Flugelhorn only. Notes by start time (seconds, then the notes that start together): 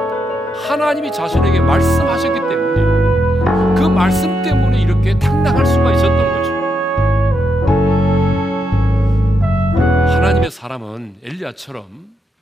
1.04 G#4
1.38 C#5
2.42 B4
3.48 A4
5.22 G#4
5.58 C#5
6.62 C#5
7.32 B4
7.67 A4
9.42 E5
9.78 F#5